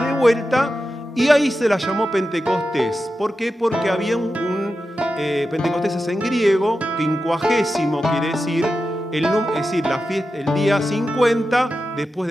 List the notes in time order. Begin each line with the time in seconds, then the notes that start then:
Already playing: E3 E4 F4 A4
0.56 A#3
1.19 A4
1.82 E4
2.46 F4 A#4
2.79 A4
3.72 F3 E4 A4
4.03 F4
4.35 E4
4.98 E4 F4
5.59 F3
5.64 F4
6.21 A4
6.81 E4
7.42 F4 A4
7.75 F4
8.03 E3 E4
8.34 D4
8.62 F4 A4
9.23 E4
9.48 A4
9.56 F4
9.84 E4 F4
10.47 D3 D4
10.79 A3
11.07 A4
11.71 E4